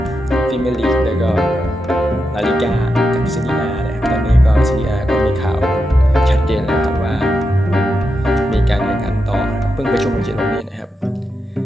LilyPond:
<<
  \new Staff \with { instrumentName = "Upright piano" } { \time 2/4 \key c \dorian \tempo 4 = 113 r8 <c' ees' g'>16 r8. <c' ees' g'>16 r16 | r8 <c' f' a'>16 r8. <c' f' a'>16 r16 | r8 <bes ees' g'>16 r8. <bes ees' g'>16 r16 | r8 <bes ees' g'>16 r8. <bes ees' f'>16 r16 |
r8 <c' ees' g'>16 r8. <c' ees' g'>16 r16 | r8 <c' f' a'>16 r8. <c' f' a'>16 r16 | r8 <bes ees' g'>16 r8. <bes ees' g'>16 r16 | r8 <bes d' g'>16 r8. <bes d' g'>16 r16 |
\key bes \major r8 <bes d' f'>16 r8. <bes d' f'>16 r16 | r8 <bes d' g'>16 r8. <bes d' g'>16 r16 | }
  \new Staff \with { instrumentName = "Upright bass" } { \clef bass \time 2/4 \key c \dorian c,4 c,4 | f,4 d,4 | ees,4 bes,,4 | ees,4 bes,,8 c,8 |
c,4 g,4 | f,4 c,4 | ees,4 fis,4 | g,4 c,4 |
\key bes \major bes,,8 r8 aes,,4 | g,,8 r8 a,,4 | }
>>